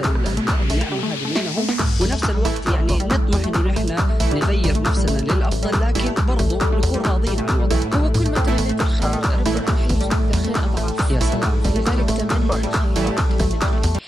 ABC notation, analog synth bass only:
X:1
M:4/4
L:1/8
Q:1/4=137
K:C
V:1 name="Analog synth bass" clef=bass
z A,,, z B,,, z4 | z A,,, z A,,, z A,,, z E,, | z A,,, z B,,, z A,,, z A,,, | z A,,, z A,,, z A,,, z E,, |
z A,,, z B,,, z A,, z A,,, | z A,,, z A,,, z A,,, z E,, | z A,,, z B,,, z A,,, z A,,, | z A,,, z A,,, z A,,, z E,, |]